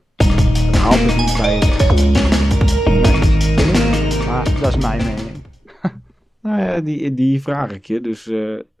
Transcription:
0.20 808-style bass D#1, clean electric guitar D#4, synth texture A#4, kick, closed hi-hat
0.30 cross-stick
0.38 kick, closed hi-hat
0.55 closed hi-hat
0.73 kick, snare, closed hi-hat
0.84 cross-stick
0.91 clean electric guitar A#3, snare, closed hi-hat
1.09 clean electric guitar D#4, cross-stick, closed hi-hat
1.19 synth bell G#5
1.27 closed hi-hat
1.35 cross-stick
1.44 synth bell D#5
1.62 clean electric guitar D#4, kick, closed hi-hat
1.72 cross-stick
1.79 synth bell C#5, kick, closed hi-hat
1.90 808-style bass C#2, synth bell C#5
1.98 closed hi-hat
2.15 clean electric guitar C#4, kick, snare, closed hi-hat
2.25 cross-stick
2.32 snare, closed hi-hat
2.51 kick, closed hi-hat
2.61 kick
2.68 closed hi-hat
2.87 808-style bass D#1, clean electric guitar D#4
3.04 808-style bass G#1, synth drone C3 G#3 D#4, clean electric guitar D#4, kick, closed hi-hat
3.14 cross-stick
3.22 kick, closed hi-hat
3.41 closed hi-hat
3.58 kick, snare, closed hi-hat
3.68 cross-stick
3.75 clean electric guitar A#3, snare, closed hi-hat
3.93 clean electric guitar D#4, cross-stick, closed hi-hat
4.11 closed hi-hat
4.21 cross-stick
4.46 clean electric guitar D#4, kick, closed hi-hat
4.56 cross-stick
4.64 kick, closed hi-hat
4.74 808-style bass F#1
4.81 closed hi-hat
4.99 clean electric guitar C4, kick, snare
5.04 closed hi-hat
5.18 snare, closed hi-hat
5.35 kick, closed hi-hat
5.45 kick
5.53 808-style bass D#1, closed hi-hat
5.70 808-style bass G#1, clean electric guitar D#4

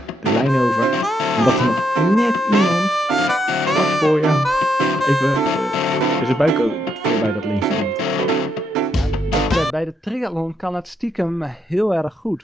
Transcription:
0.09 muted overdriven electric guitar stroke
0.25 honky-tonk piano D3 C4 E4 F#4 A4, overdriven electric guitar D3 F#3 C4 E4
0.46 harmonica C5, muted overdriven electric guitar stroke
0.82 honky-tonk piano D3 C4 E4 F#4 C5
0.93 overdriven electric guitar D3 F#3 C4 E4
1.02 harmonica A4, muted overdriven electric guitar stroke
1.20 overdriven electric guitar D3 F#3 C4 E4
1.39 honky-tonk piano F#4 A4
1.44 harmonica G4
1.48 overdriven electric guitar D3 F#3 C4 E4, honky-tonk piano D3 C4 E4 F#4 A4
1.58 harmonica C5
1.78 muted overdriven electric guitar stroke
1.95 honky-tonk piano D3 C4 E4 F#4 A4
2.16 harmonica C5
2.35 muted overdriven electric guitar stroke
2.52 honky-tonk piano D3 C4 E4 F#4 A4, overdriven electric guitar D3 F#3 C4 E4, harmonica D5
2.71 muted overdriven electric guitar stroke
3.09 honky-tonk piano D3 C4 E4 F#4 A4, harmonica F5
3.19 overdriven electric guitar D3 F#3 C4 E4
3.29 harmonica B4 D5 F#5, muted overdriven electric guitar stroke
3.48 overdriven electric guitar D3 F#3 C4 E4
3.66 honky-tonk piano F#4 B4, harmonica D5
3.75 honky-tonk piano D3 C4 E4 F#4 A4, overdriven electric guitar D3 F#3 C4 E4
4.05 harmonica C5, muted overdriven electric guitar stroke
4.23 honky-tonk piano D3 C4 E4 F#4 A4, harmonica D5
4.45 harmonica C5
4.61 muted overdriven electric guitar stroke
4.79 honky-tonk piano D3 C4 E4 F#4 B4, overdriven electric guitar D3 F#3 C4 E4
4.99 harmonica C5, muted overdriven electric guitar stroke
5.35 honky-tonk piano D3 C4 E4 F#4 A4
5.39 harmonica A4
5.46 overdriven electric guitar D3 F#3 C4 E4
5.55 muted overdriven electric guitar stroke
5.74 overdriven electric guitar D3 F#3 C4 E4
5.93 honky-tonk piano F#4 A4
6.00 honky-tonk piano D3 C4 E4 F#4 B4, overdriven electric guitar D3 F#3 C4 E4
6.12 electric slide guitar F4
6.31 muted overdriven electric guitar stroke
6.47 honky-tonk piano D3 C4 E4 F#4 A4, electric slide guitar D4
6.70 electric slide guitar C4
6.87 electric slide guitar F4, muted overdriven electric guitar stroke
7.04 honky-tonk piano D3 C4 E4 F#4 A4, overdriven electric guitar D3 F#3 C4 E4, electric slide guitar A4
7.24 electric slide guitar F4, muted overdriven electric guitar stroke
7.43 electric slide guitar D4
7.62 honky-tonk piano D3 C4 E4 F#4 A4, electric slide guitar A4
7.71 overdriven electric guitar D3 F#3 C4 E4
7.80 electric slide guitar C5, muted overdriven electric guitar stroke
7.99 overdriven electric guitar D3 F#3 C4 E4, electric slide guitar A4
8.19 honky-tonk piano F#4 B4, electric slide guitar A4
8.28 honky-tonk piano D3 C4 E4 F#4 A4, overdriven electric guitar D3 F#3 C4 E4
8.57 muted overdriven electric guitar stroke
8.75 honky-tonk piano D3 C4 E4 F#4 A4
8.94 upright bass G1, kick, snare, closed hi-hat
9.14 muted overdriven electric guitar stroke
9.32 overdriven electric guitar G3 B3 F4 A4, honky-tonk piano B3 D4 F4 A4, snare, closed hi-hat
9.50 upright bass B1, harmonica D5, muted overdriven electric guitar stroke, kick, snare, closed hi-hat

